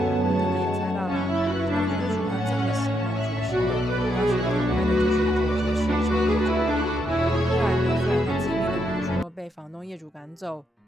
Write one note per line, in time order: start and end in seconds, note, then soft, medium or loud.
0.00 0.85 F#2 soft
0.00 0.23 D3 soft
0.00 0.23 F#3 soft
0.00 0.23 B3 soft
0.00 0.23 C#4 soft
0.00 0.23 B4 soft
0.00 0.23 C#5 soft
0.00 0.23 F#5 soft
0.00 0.23 A5 soft
0.24 0.65 C#3 soft
0.24 0.47 E3 soft
0.24 0.86 F#3 soft
0.24 0.66 A3 soft
0.24 0.86 C#4 soft
0.24 0.66 A4 soft
0.24 0.86 C#5 soft
0.24 0.86 F#5 soft
0.24 0.86 A5 soft
0.45 0.66 F#3 soft
0.66 0.87 G#3 soft
0.87 0.97 A3 soft
1.08 2.25 F#1 soft
1.08 2.25 F#2 soft
1.08 1.27 C#4 medium
1.08 1.46 C#5 soft
1.08 1.17 A5 soft
1.18 1.29 C#6 soft
1.28 1.48 E4 medium
1.28 1.39 F#6 soft
1.38 1.49 A6 soft
1.48 1.59 F#4 medium
1.48 1.90 B4 soft
1.48 1.59 F#6 soft
1.58 1.69 E4 medium
1.58 1.68 C#6 soft
1.68 1.88 D4 medium
1.68 1.78 A5 soft
1.79 1.89 C#6 soft
1.89 1.99 C#4 medium
1.89 2.29 A4 medium
1.89 1.99 F#6 soft
1.99 2.09 B3 medium
1.99 2.09 A6 soft
2.09 2.17 A3 medium
2.09 2.19 F#6 soft
2.19 2.29 C#6 soft
2.29 3.48 A1 soft
2.29 3.47 A2 soft
2.29 3.28 C#4 medium
2.29 2.69 F#5 medium
2.29 2.39 F#5 soft
2.39 2.49 A5 soft
2.50 2.59 C#6 soft
2.59 2.69 F#6 soft
2.70 3.10 C#5 medium
2.70 2.80 C#6 soft
2.80 2.90 A5 soft
2.90 3.00 F#5 soft
3.00 3.10 A5 soft
3.09 3.49 E5 medium
3.09 3.19 C#6 soft
3.19 3.30 F#6 soft
3.29 3.39 C#6 soft
3.39 3.50 A5 soft
3.49 4.68 B1 soft
3.49 4.68 B2 medium
3.49 3.69 F#4 medium
3.49 3.90 D5 medium
3.49 3.59 F#5 medium
3.59 3.70 B5 soft
3.69 3.78 A4 medium
3.69 3.80 D6 soft
3.79 3.90 F#6 soft
3.89 4.00 B4 medium
3.89 4.30 D5 medium
3.89 4.00 D6 soft
4.00 4.10 A4 medium
4.00 4.10 B5 soft
4.10 4.30 G#4 medium
4.10 4.20 F#5 soft
4.20 4.30 B5 medium
4.30 4.40 F#4 medium
4.30 4.70 C#5 medium
4.30 4.40 D6 medium
4.39 4.51 E4 medium
4.39 4.50 F#6 soft
4.49 4.70 D4 medium
4.49 4.60 D6 medium
4.59 4.70 B5 soft
4.69 7.08 D2 medium
4.69 5.70 F#4 medium
4.69 5.49 B4 medium
4.69 4.79 F#5 medium
4.80 4.90 B5 soft
4.89 5.00 D6 soft
5.00 5.10 F#6 soft
5.10 5.20 D6 soft
5.20 5.30 B5 medium
5.29 5.40 F#5 soft
5.40 5.50 B5 medium
5.49 5.89 D5 medium
5.49 5.60 D6 medium
5.60 5.70 F#6 medium
5.69 5.79 D6 medium
5.79 5.89 B5 medium
5.89 5.97 D4 medium
5.89 6.67 B4 medium
5.89 5.98 F#5 medium
5.99 6.09 A5 medium
6.09 6.29 F#4 medium
6.09 6.19 D6 medium
6.19 6.29 F#6 medium
6.29 6.33 G#4 medium
6.29 6.39 D6 medium
6.39 6.49 F#4 medium
6.39 6.49 A5 medium
6.48 6.69 E4 medium
6.48 6.59 F#5 medium
6.59 6.69 A5 medium
6.68 6.78 D4 medium
6.68 7.08 A4 medium
6.68 6.79 D6 soft
6.79 6.87 F#4 medium
6.79 6.89 F#6 medium
6.88 6.96 F#4 medium
6.88 6.98 D6 medium
6.99 7.08 A5 soft
7.07 8.25 E1 medium
7.07 8.25 E2 medium
7.07 7.27 E4 medium
7.07 7.86 C#5 medium
7.07 7.17 G#5 medium
7.18 7.28 B5 soft
7.27 7.48 G#4 medium
7.27 7.38 E6 soft
7.38 7.48 G#6 medium
7.47 7.57 A4 medium
7.47 7.58 E6 soft
7.57 7.68 G#4 medium
7.57 7.68 B5 soft
7.68 7.88 F#4 medium
7.68 7.78 G#5 soft
7.78 7.88 B5 soft
7.88 7.92 E4 medium
7.88 8.27 B4 medium
7.88 7.98 E6 soft
7.99 8.08 F#4 medium
7.99 8.08 G#6 medium
8.08 8.27 G#4 medium
8.08 8.17 E6 soft
8.18 8.28 B5 soft
8.27 9.03 F#1 medium
8.27 9.03 F#2 medium
8.27 8.35 C#4 medium
8.27 8.66 A4 medium
8.27 8.64 A5 medium
8.47 8.66 E4 medium
8.67 8.77 F#4 medium
8.67 9.23 A4 medium
8.67 9.06 A5 medium
8.78 8.87 E4 medium
8.87 9.07 D4 medium
9.07 9.23 F#1 soft
9.07 9.23 F#2 soft
9.07 9.17 C#4 medium
9.07 9.23 B4 soft
9.19 9.23 B3 medium